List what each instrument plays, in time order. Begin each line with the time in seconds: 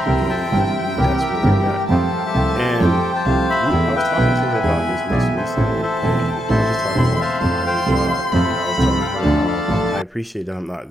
Already playing: bandoneon E5 G5 A#5
0.05 upright piano C2 C3 E3 A#3 C4 G4, double bass C2, bandoneon C4 E4 A#4, violin G5
0.30 bandoneon E5 A5
0.51 double bass G1, upright piano G1 G2 E3 A#3 C4 G4, bandoneon C4 E4 A#4
0.74 bandoneon G5
0.97 double bass C2, upright piano C2 C3 E3 A#3 C4 G4, bandoneon C4 E4 G4 A#4 E5
1.21 bandoneon G4 A#4 E5
1.43 double bass G1, upright piano G1 G2 E3 A#3 C4 G4, bandoneon C4 E4 A#4
1.88 upright piano F2 F3 A3 C4 G4, double bass F2, bandoneon A3 F4 G4 A4 C5 F5, violin A5
2.17 bandoneon F5
2.26 bandoneon G4 A4 E5
2.34 upright piano C2 C3 F3 A3 C4 G4, double bass C2, bandoneon A3 F4 G4
2.58 bandoneon F5
2.80 upright piano F2 F3 A3 C4 G4, double bass F2, bandoneon A3 F4 G4 C5 G5, violin G5
3.16 bandoneon C5 A5
3.26 double bass C2, upright piano C2 C3 F3 A3 C4 G4, bandoneon A3 F4 G4, violin F5
3.50 bandoneon E5 B5
3.70 upright piano E2 E3 A3 B3 A4, double bass E2, bandoneon B3 E4 A4, violin G5
3.96 bandoneon B4 E5 G5
4.17 double bass B1, upright piano B1 B2 E3 A3 B3 A4, bandoneon B3 E4 A4
4.40 bandoneon A5
4.53 bandoneon E5 G#5 B5
4.64 double bass E2, upright piano E2 E3 G#3 B3 G#4, bandoneon B3 E4 G#4, violin G#5
5.10 upright piano B1 B2 E3 G#3 B3 G#4, double bass B1, bandoneon B3 E4 G#4 D5
5.37 bandoneon A4 C5 E5
5.56 upright piano A1 A2 E3 A3 C4 A4, double bass A1, bandoneon C4 E4 A4, violin A5
5.83 bandoneon A4 C5 E5
6.02 upright piano E1 E2 E3 A3 C4 A4, double bass E1, bandoneon C4 E4 A4
6.28 bandoneon G5
6.49 upright piano A1 A2 E3 A3 C4 A4, double bass A1, bandoneon C4 E4 A4 C5 E5 A5, violin C6
6.86 bandoneon A5
6.95 upright piano E1 E2 E3 A3 C4 A4, double bass E1, bandoneon C4 E4 A4 B5
7.21 bandoneon C5 F5 A5
7.40 upright piano F2 F3 A3 C4 A4, double bass F2, bandoneon C4 F4 A4, violin C6
7.66 bandoneon C5 G5
7.86 upright piano C2 C3 F3 A3 C4 A4, double bass C2, bandoneon C4 F4 A4
8.11 bandoneon F5
8.32 upright piano F2 F3 A3 C4 A4, double bass F2, bandoneon C4 F4 A4 C5 E5, violin B5
8.39 bandoneon F5
8.44 bandoneon E5
8.57 bandoneon E5
8.77 upright piano C2 C3 F3 A3 C4 A4, double bass C2, bandoneon C4 F4 A4 C5
9.01 bandoneon F5
9.07 bandoneon G5
9.15 bandoneon A4 D5 F5
9.22 upright piano D2 D3 F3 A3 D4 A4, double bass D2, bandoneon D4 F4 A4, violin A5
9.47 bandoneon A4 D5 F5
9.68 upright piano A1 A2 F3 A3 D4 A4, double bass A1, bandoneon D4 F4 A4
9.94 bandoneon G5